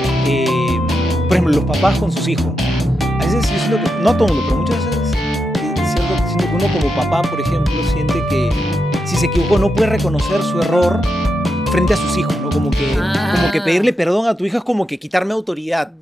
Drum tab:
CC |--------|--------|x-------|--------|
HH |xxxxxxxx|xxxxxxxx|-xxxxxxx|xxxxxxxx|
SD |--------|--------|--o---o-|--o---o-|
BD |--------|--------|o---oo--|o---oo--|

CC |--------|--------|--------|--------|
HH |xxxxxxxx|xxxxxxxx|xxxxxxxx|xxxxxxxx|
SD |--o---o-|--o---o-|--o---o-|--o---o-|
BD |o---oo--|o---oo--|o---oo--|o---oo--|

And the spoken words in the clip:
eh, por ejemplo, los papás con sus hijos, ¿no? A veces yo siento que, no a todo mundo, pero muchas veces, que, cierto, siento que uno como papá, por ejemplo, siente que si se equivocó no puede reconocer su error frente a sus hijos, ¿no? Como que, Ah. como que pedirle perdón a tu hijo es como que quitarme autoridad.